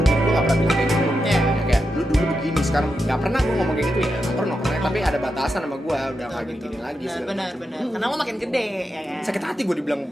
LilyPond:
<<
  \new Staff \with { instrumentName = "Synth keys" } { \time 4/4 \key a \mixolydian \tempo 4 = 72 <e' g' b' cis''>2.~ <e' g' b' cis''>8 r8 | <dis' fis' a' cis''>2~ <dis' fis' a' cis''>8 <dis' fis' a' dis''>4. | <d' fis' gis' b'>1 | }
  \new Staff \with { instrumentName = "Clean electric guitar" } { \time 4/4 \key a \mixolydian <g e'>8 r16 <b g'>16 <cis' a'>8 <b g'>16 r8. <g e'>16 r4 r16 | <dis' a'>8 <dis' b'>8. r16 <dis' b'>16 r16 <fis' dis''>8 <cis' a'>16 r16 <dis' a'>8. r16 | <b gis'>8 r16 <b gis'>16 <b fis'>8 <b gis'>16 r8. <gis e'>16 r4 r16 | }
  \new Staff \with { instrumentName = "Steel-string acoustic guitar" } { \time 4/4 \key a \mixolydian <a, e g cis' g'>8. <g cis' g'>16 <a, e g cis' g'>8 <e g cis' g'>16 <g cis' g'>8 <g cis' g'>16 <e g cis' g'>8 <a, e g cis' g'>16 <g cis' g'>8 <g cis' g'>16 | <b, fis a dis' fis'>16 <a dis' fis'>8 <a dis' fis'>16 <b, fis a dis' fis'>8 <fis a dis' fis'>16 <a dis' fis'>8 <a dis' fis'>16 <fis a dis' fis'>8 <b, fis a dis' fis'>16 <a dis' fis'>8 <a dis' fis'>16 | <e b d' gis'>16 <b d' gis'>8 <b d' gis'>16 <e b d' gis'>8 <e b d' gis'>16 <b d' gis'>8 <b d' gis'>16 <e b d' gis'>8 <e b d' gis'>16 <b d' gis'>8 <b d' gis'>16 | }
  \new Staff \with { instrumentName = "Fingered electric bass" } { \clef bass \time 4/4 \key a \mixolydian a,,8 a,,8. r16 a,,4. cis,8 a,,8 | b,,8 b,,8. r16 b,,4. a,,8 dis,8 | e,8 e,8. r16 e,4 e,8 gis,8 d,8 | }
  \new DrumStaff \with { instrumentName = "Drums" } \drummode { \time 4/4 <hh bd>8 hh16 ss16 hh8 hh8 <hh bd>8 <hh bd>8 <hh ss>8 hh8 | <hh bd>8 hh16 ss16 hh8 <hh ss>8 <hh bd>8 <hh bd>8 <hh ss>8 hh8 | <hh bd>8 hh16 ss16 hh8 hh8 <hh bd>8 <hh bd ss>8 <hh ss>8 hh8 | }
>>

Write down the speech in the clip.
lu gini. Gue nggak pernah bilang kayak gitu. Iya. Ya kayak lu dulu begini, sekarang begini. nggak pernah gue ngomong kayak gitu ya. Nongkrong nongkrongnya tapi ada batasan sama gue. Udah nggak gini gini lagi. benar benar benar karena lo makin gede ya kan Sakit hati gue dibilang